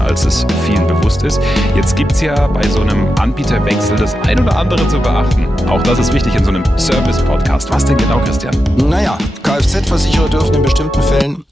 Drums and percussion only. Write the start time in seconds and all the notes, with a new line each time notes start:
0.09 mid tom
0.22 kick, closed hi-hat
0.49 snare, closed hi-hat
0.76 closed hi-hat
1.03 kick, closed hi-hat
1.30 closed hi-hat
1.56 snare, closed hi-hat
1.70 mid tom
1.83 kick, closed hi-hat
2.10 kick, closed hi-hat
2.36 kick, closed hi-hat
2.63 snare, closed hi-hat
2.77 mid tom
2.90 closed hi-hat
3.17 kick, closed hi-hat
3.44 closed hi-hat
3.71 snare, closed hi-hat
3.84 mid tom
3.97 kick, closed hi-hat
4.24 kick, closed hi-hat
4.38 mid tom
4.51 kick, closed hi-hat
4.78 snare, closed hi-hat
5.04 closed hi-hat
5.31 kick, closed hi-hat
5.58 closed hi-hat
5.85 snare, closed hi-hat
5.98 mid tom
6.12 kick, closed hi-hat
6.38 kick, closed hi-hat
6.65 kick, closed hi-hat
6.92 snare, closed hi-hat
7.05 mid tom
7.19 closed hi-hat
7.45 kick, closed hi-hat
7.72 closed hi-hat
7.99 snare, closed hi-hat
8.13 mid tom
8.26 kick, closed hi-hat
8.53 kick, closed hi-hat
8.66 mid tom
8.79 kick, closed hi-hat
9.06 snare
9.20 snare
9.47 snare
9.60 kick, closed hi-hat, crash
9.74 closed hi-hat
9.87 closed hi-hat
10.00 closed hi-hat
10.14 kick, snare, closed hi-hat
10.27 closed hi-hat, mid tom
10.40 closed hi-hat
10.54 closed hi-hat
10.67 kick, closed hi-hat
10.80 closed hi-hat
10.94 closed hi-hat
11.07 closed hi-hat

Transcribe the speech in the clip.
als es vielen bewusst ist. Jetzt gibt es ja bei so einem Anbieterwechsel das ein oder andere zu beachten. Auch das ist wichtig in so einem Service-Podcast. Was denn genau, Christian? Naja, Kfz-Versicherer dürfen in bestimmten Fällen